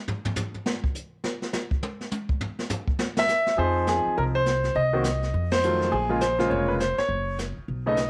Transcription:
0.08 floor tom
0.25 floor tom
0.36 floor tom, hi-hat pedal
0.54 floor tom
0.66 snare
0.84 kick
0.95 hi-hat pedal
1.24 snare
1.42 snare
1.53 snare, hi-hat pedal
1.71 kick
1.83 high tom
2.01 snare
2.11 hi-hat pedal, high tom
2.29 kick
2.41 floor tom
2.59 snare
2.69 floor tom, hi-hat pedal
2.88 kick
2.99 snare
3.17 E5, snare
3.28 snare, hi-hat pedal
3.47 snare
3.57 F2 F3 C4 D#4 G#4 C5, brush sweep
3.87 G#4, snare, hi-hat pedal
4.06 muted upright bass stroke
4.17 C2 A#4, brush sweep
4.35 C5
4.46 snare, hi-hat pedal
4.64 snare
4.75 C2 D#5, brush sweep
4.93 D#3 A#3 C4 F#4
5.04 snare, hi-hat pedal
5.23 snare
5.34 F2, brush sweep
5.51 C5, snare, ride
5.63 D#3 F#3 A3 F4, hi-hat pedal
5.81 snare
5.92 A#1 G#4, brush sweep
6.09 C#3 G#3 A#3 F4
6.21 C5, snare, hi-hat pedal
6.39 C#3 G#3 A#3 F4, snare
6.50 F1 C#5, brush sweep
6.68 B4
6.80 C5, snare, hi-hat pedal
6.98 C#5, muted upright bass stroke, snare
7.08 F#1, brush sweep
7.38 snare, hi-hat pedal
7.57 muted upright bass stroke
7.68 B1, brush sweep
7.86 C#3 A3 B3 D#4 D#5
7.97 snare, hi-hat pedal

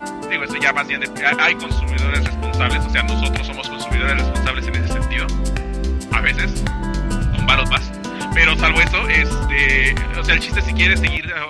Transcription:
Already playing: A3 B3 D4 E4 G4 B4
0.06 cabasa
0.22 A4, cabasa
0.49 B3, cabasa
0.60 D4, cabasa
0.77 cabasa
1.05 cabasa
1.16 G4, cabasa
1.32 B3, cabasa
1.60 cabasa
1.71 D2 A3 D4 F4 D5, kick, cabasa
1.87 cabasa
1.98 closed hi-hat
2.15 D2, cabasa
2.26 F4, finger snap, kick, cabasa
2.42 A4, cabasa
2.54 F2, closed hi-hat
2.70 C2 D4, cabasa
2.81 kick, cabasa
2.97 F4, cabasa
3.08 A4, closed hi-hat
3.25 cabasa
3.36 finger snap, kick, cabasa
3.53 cabasa
3.64 D4, closed hi-hat
3.80 F4, cabasa
3.91 C2 G3 E4 G4 C5, kick, cabasa
4.08 cabasa
4.19 C4, closed hi-hat
4.35 C2 E4, cabasa
4.46 finger snap, kick, cabasa
4.62 C5, cabasa
4.74 E2, finger snap, closed hi-hat
4.90 G1 C4, cabasa
5.01 E4, kick, cabasa
5.18 cabasa
5.29 closed hi-hat
5.45 cabasa
5.56 G4, finger snap, kick, cabasa
5.73 cabasa
5.84 C2, closed hi-hat
6.01 cabasa
6.11 E1 B3 D5, kick, cabasa
6.28 cabasa
6.39 closed hi-hat
6.55 E1, cabasa
6.66 D4, finger snap, kick, cabasa
6.83 E4, cabasa
6.94 G1, closed hi-hat
7.10 D1 B3, cabasa
7.22 kick, cabasa
7.38 D4, cabasa
7.49 E4, closed hi-hat
7.66 cabasa
7.77 finger snap, kick, cabasa
7.93 cabasa
8.04 B3, closed hi-hat
8.21 D4, cabasa
8.31 G1 A3 G4 B4, kick, cabasa
8.48 cabasa
8.59 B3, closed hi-hat
8.75 G1 D4, cabasa
8.87 finger snap, kick, cabasa
9.03 A4, cabasa
9.14 B1, finger snap, closed hi-hat
9.30 F1 B3, cabasa
9.42 D4, kick, cabasa
9.58 cabasa
9.69 closed hi-hat
9.86 cabasa
9.97 B3, finger snap, kick, cabasa
10.14 cabasa
10.24 G1, closed hi-hat
10.41 cabasa
10.52 D2 D4 F4 D5, kick, cabasa
10.69 cabasa
10.79 closed hi-hat
10.95 D2, cabasa
11.07 F4, finger snap, kick, cabasa

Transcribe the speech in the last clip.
digo, eso ya más bien, de- hay consumidores responsables, o sea, nosotros somos consumidores responsables en ese sentido. A veces, con Battle Pass. Pero salvo eso, este, o sea, el chiste si quieres seguir eh,